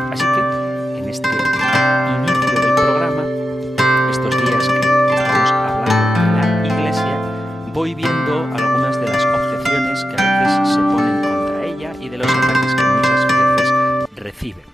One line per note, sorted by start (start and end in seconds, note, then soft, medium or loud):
0.00 1.72 C3 soft
0.00 0.43 D3 soft
0.00 0.18 F4 soft
0.00 0.45 A4 soft
0.00 1.24 C5 medium
0.20 1.72 D5 medium
1.24 1.32 C5 medium
1.32 1.39 C5 medium
1.39 1.45 C5 medium
1.45 1.53 C5 medium
1.53 1.59 C5 medium
1.53 2.78 D6 soft
1.59 1.75 C5 medium
1.59 3.06 A5 soft
1.59 2.93 C6 soft
1.63 3.19 G5 medium
1.68 3.35 F5 soft
1.73 3.77 C3 medium
1.73 3.73 C5 medium
1.73 2.27 D5 medium
2.27 2.34 D5 medium
2.35 2.41 D5 medium
2.42 2.47 D5 medium
2.47 2.56 D5 medium
2.56 2.62 D5 medium
2.62 4.31 D5 medium
2.77 4.97 A4 medium
3.78 5.87 C3 medium
3.78 5.28 C5 medium
4.31 4.38 D5 medium
4.38 4.46 D5 medium
4.46 4.51 D5 medium
4.52 4.60 D5 medium
4.60 4.69 D5 medium
4.69 4.82 D5 medium
4.82 5.25 D5 medium
5.08 6.40 C6 soft
5.08 6.30 D6 soft
5.12 6.57 A5 soft
5.17 6.87 F5 soft
5.17 6.72 G5 soft
5.25 7.27 C5 soft
5.25 7.10 D5 soft
5.32 7.70 G4 medium
5.32 5.90 A4 soft
5.86 8.05 A2 soft
5.86 8.09 A4 medium
6.15 8.33 F3 soft
6.42 8.60 A3 soft
6.70 8.86 C4 soft
6.97 9.13 F4 soft
8.03 11.21 C3 soft
8.03 8.39 C5 medium
8.39 10.03 A4 medium
8.58 9.13 D5 medium
9.07 9.65 F5 soft
9.13 10.98 D5 medium
9.65 11.32 F5 medium
10.18 13.29 G3 soft
10.18 11.74 G5 medium
10.45 12.51 D4 soft
10.70 12.77 G4 soft
10.98 13.04 A4 soft
11.23 12.77 D5 soft
12.23 14.05 C3 medium
12.28 12.34 C5 medium
12.34 12.42 C5 medium
12.42 12.48 C5 medium
12.49 12.54 C5 medium
12.55 12.62 C5 medium
12.62 13.03 C5 medium
12.78 13.29 D5 medium
13.03 14.05 C5 medium
13.29 13.57 D5 medium
13.58 14.05 D5 medium